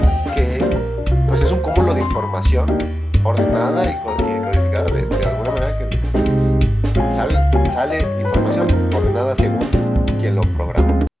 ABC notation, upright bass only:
X:1
M:4/4
L:1/8
Q:"Swing" 1/4=173
K:Eb
V:1 name="Upright bass" clef=bass
E,,2 D,,2 B,,,2 C,,2 | D,,2 F,,2 G,,2 D,,2 | E,,2 G,,2 B,,2 E,,2 | G,,2 F,,2 (3C,, B,,, G,,, B,,,2 |
A,,,2 B,,,2 C,,2 A,,,2 | B,,,2 _D,,2 E,,2 G,,2 | A,,2 F,,2 G,,2 A,, z | B,,2 A,,2 (3F,, D,, B,,, D,,2 |]